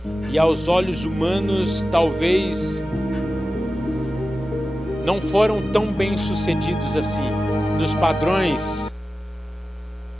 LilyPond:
<<
  \new Staff \with { instrumentName = "Violin section" } { \time 3/4 \key aes \major \tempo 4 = 62 r2. | r2 ees''4 | aes''4. g''4. | }
  \new Staff \with { instrumentName = "Violin section" } { \time 3/4 \key aes \major r2. | r2. | <bes' ees''>2. | }
  \new Staff \with { instrumentName = "Felt piano" } { \time 3/4 \key aes \major \tuplet 3/2 { aes,8 ees8 bes8 ees'8 aes'8 bes'8 aes'8 ees'8 ees8 } | \tuplet 3/2 { c,8 g,8 bes8 ees'8 g'8 bes'8 g'8 ees'8 g,8 } | aes,8 ees8 ees'8 bes'8 ees''8 bes'8 | }
  \new Staff \with { instrumentName = "Viola section" } { \time 3/4 \key aes \major <ees' bes'>2.~ | <ees' bes'>2. | <aes ees'>2. | }
  \new Staff \with { instrumentName = "Harp" } { \time 3/4 \key aes \major r2. | r2. | aes,16 ees16 bes16 ees'16 des'16 ees'16 bes16 ees16 bes16 ees16 bes16 bes'16 | }
  \new Staff \with { instrumentName = "Cello section" } { \clef bass \time 3/4 \key aes \major aes,2. | c2. | aes,2. | }
>>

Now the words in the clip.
e aos olhos humanos talvez não foram tão bem sucedidos assim nos padrões,